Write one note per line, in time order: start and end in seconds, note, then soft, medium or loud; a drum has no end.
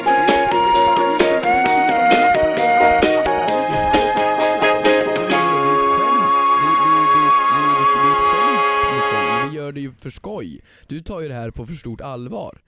0.00 0.13 A#1 loud
0.00 1.64 F3 medium
0.00 3.45 A#3 medium
0.00 1.62 C#4 medium
0.00 1.62 F4 medium
0.05 0.18 C#4 medium
0.05 0.18 F4 medium
0.05 0.18 A#4 medium
0.05 0.18 C5 medium
0.05 0.53 G#5 loud
0.05 snare soft
0.05 closed hi-hat medium
0.17 0.27 C#2 medium
0.27 0.40 C#4 medium
0.27 0.43 C#4 medium
0.27 0.41 F4 medium
0.27 0.43 F4 medium
0.27 0.41 A#4 medium
0.27 0.43 A#4 medium
0.27 0.41 C#5 medium
0.27 0.44 C#5 loud
0.27 snare loud
0.27 closed hi-hat loud
0.27 tambourine medium
0.40 muted fingered electric bass stroke medium
0.50 0.71 C2 medium
0.50 0.63 C#4 medium
0.50 0.63 F4 medium
0.50 0.64 A#4 medium
0.50 0.64 C#5 medium
0.50 1.20 A#5 loud
0.50 kick medium
0.50 closed hi-hat medium
0.73 0.94 A#1 medium
0.73 0.86 C#4 medium
0.73 0.86 F4 medium
0.73 0.87 A#4 medium
0.73 0.87 C#5 medium
0.73 closed hi-hat medium
0.73 tambourine medium
0.96 1.17 A#1 medium
0.96 1.09 C#4 medium
0.96 1.09 F4 medium
0.96 1.10 A#4 medium
0.96 1.10 C#5 loud
0.96 kick medium
0.96 closed hi-hat medium
1.19 1.40 F2 medium
1.19 1.32 C#4 medium
1.19 1.35 C#4 medium
1.19 1.32 F4 medium
1.19 1.35 F4 medium
1.19 1.32 A#4 medium
1.19 1.35 A#4 medium
1.19 1.32 C#5 loud
1.19 1.35 C#5 medium
1.19 1.41 D#5 medium
1.19 snare loud
1.19 closed hi-hat loud
1.19 tambourine medium
1.42 1.63 E2 medium
1.42 1.55 C#4 medium
1.42 1.55 F4 medium
1.42 1.55 A#4 medium
1.42 1.55 C#5 medium
1.42 1.92 F#5 medium
1.42 kick medium
1.42 closed hi-hat medium
1.64 1.96 D#2 loud
1.64 3.47 F#3 medium
1.64 1.77 D#4 medium
1.64 5.28 D#4 medium
1.64 1.78 F#4 medium
1.64 3.47 F#4 medium
1.64 1.78 A#4 medium
1.64 1.78 D#5 medium
1.64 kick loud
1.64 closed hi-hat loud
1.64 tambourine medium
1.88 2.01 D#4 medium
1.88 2.01 F#4 medium
1.88 2.01 A#4 medium
1.88 2.01 D#5 medium
1.88 2.37 F5 loud
1.88 kick medium
1.88 closed hi-hat medium
2.01 2.10 F2 medium
2.10 2.36 A#1 medium
2.10 2.24 D#4 medium
2.10 2.26 D#4 medium
2.10 2.24 F#4 medium
2.10 2.26 F#4 medium
2.10 2.24 A#4 medium
2.10 2.27 A#4 medium
2.10 2.24 D#5 medium
2.10 2.27 D#5 medium
2.10 snare loud
2.10 closed hi-hat medium
2.10 tambourine medium
2.34 2.54 D#3 medium
2.34 2.47 D#4 medium
2.34 2.47 F#4 medium
2.34 2.47 A#4 medium
2.34 2.47 D#5 medium
2.34 2.59 D#5 medium
2.34 kick loud
2.34 closed hi-hat medium
2.56 2.77 D#2 medium
2.56 2.69 D#4 medium
2.56 2.69 F#4 medium
2.56 2.70 A#4 medium
2.56 2.70 D#5 medium
2.56 3.03 F5 medium
2.56 kick medium
2.56 closed hi-hat medium
2.56 tambourine medium
2.80 3.01 F2 medium
2.80 2.92 D#4 medium
2.80 2.93 F#4 medium
2.80 2.93 A#4 medium
2.80 2.93 D#5 loud
2.80 closed hi-hat medium
3.02 3.24 A#1 medium
3.02 3.15 D#4 medium
3.02 3.17 D#4 medium
3.02 3.15 F#4 medium
3.02 3.18 F#4 medium
3.02 3.15 A#4 medium
3.02 3.18 A#4 medium
3.02 3.16 D#5 loud
3.02 3.28 D#5 medium
3.02 3.18 D#5 loud
3.02 snare loud
3.02 closed hi-hat medium
3.02 tambourine medium
3.25 3.46 A1 medium
3.25 3.38 D#4 medium
3.25 3.38 F#4 medium
3.25 3.38 A#4 medium
3.25 3.38 C#5 medium
3.25 4.86 G#5 medium
3.25 kick medium
3.25 closed hi-hat medium
3.47 3.79 G#1 medium
3.47 5.30 G#3 medium
3.47 5.30 C4 medium
3.47 3.61 D#4 medium
3.47 3.61 G#4 medium
3.47 5.29 G#4 medium
3.47 3.61 C5 medium
3.47 3.61 D#5 medium
3.47 kick loud
3.47 closed hi-hat medium
3.47 tambourine medium
3.70 3.84 D#4 medium
3.70 3.84 G#4 medium
3.70 3.84 C5 medium
3.70 3.84 D#5 medium
3.70 snare soft
3.70 closed hi-hat medium
3.83 3.93 A#1 medium
3.92 4.06 D#4 medium
3.92 4.09 D#4 medium
3.92 4.06 G#4 medium
3.92 4.09 G#4 medium
3.92 4.06 C5 medium
3.92 4.09 C5 loud
3.92 4.06 D#5 medium
3.92 4.10 D#5 medium
3.92 snare loud
3.92 closed hi-hat medium
3.92 tambourine medium
4.07 muted fingered electric bass stroke medium
4.16 4.40 G#1 medium
4.16 4.27 C4 medium
4.16 4.29 D#4 medium
4.16 4.27 D#4 medium
4.16 4.29 G#4 medium
4.16 4.26 G#4 medium
4.16 4.29 C5 medium
4.16 4.30 D#5 medium
4.16 kick medium
4.16 snare soft
4.16 closed hi-hat medium
4.38 4.60 F#1 medium
4.38 4.49 C4 medium
4.38 4.51 D#4 medium
4.38 4.49 D#4 medium
4.38 4.51 G#4 medium
4.38 4.49 G#4 medium
4.38 4.52 C5 medium
4.38 4.52 D#5 medium
4.38 closed hi-hat medium
4.38 tambourine medium
4.61 4.83 G#1 medium
4.61 4.70 C4 loud
4.61 4.75 D#4 loud
4.61 4.70 D#4 loud
4.61 4.75 G#4 loud
4.61 4.70 G#4 loud
4.61 4.75 C5 medium
4.61 4.75 D#5 loud
4.61 kick medium
4.61 closed hi-hat medium
4.84 5.29 C4 medium
4.84 4.97 D#4 loud
4.84 5.29 D#4 medium
4.84 5.00 D#4 medium
4.84 4.98 G#4 loud
4.84 5.29 G#4 loud
4.84 5.00 G#4 medium
4.84 4.98 C5 loud
4.84 5.01 C5 medium
4.84 4.98 D#5 loud
4.84 5.01 D#5 medium
4.84 snare medium
4.84 tambourine medium
4.97 muted fingered electric bass stroke soft
4.97 mid tom medium
5.06 5.29 G#1 medium
5.06 5.20 D#4 medium
5.06 5.20 G#4 medium
5.06 5.21 C5 medium
5.06 5.21 D#5 medium
5.16 floor tom loud
5.28 9.43 C#2 medium
5.28 9.42 F3 medium
5.28 9.45 C#4 medium
5.28 9.42 C#4 medium
5.28 9.40 F4 medium
5.28 9.47 F4 medium
5.28 9.44 F4 medium
5.28 9.41 G#4 medium
5.28 9.42 G#4 medium
5.28 9.43 C#5 medium
5.28 kick loud
5.28 snare medium
5.28 ride bell medium
5.28 tambourine medium
5.32 9.44 G#3 medium
5.32 9.44 C#4 medium
5.32 9.44 G#4 medium
5.32 9.49 G#4 medium
5.32 9.50 C#5 medium
5.32 9.44 F5 medium
5.32 9.44 C#6 medium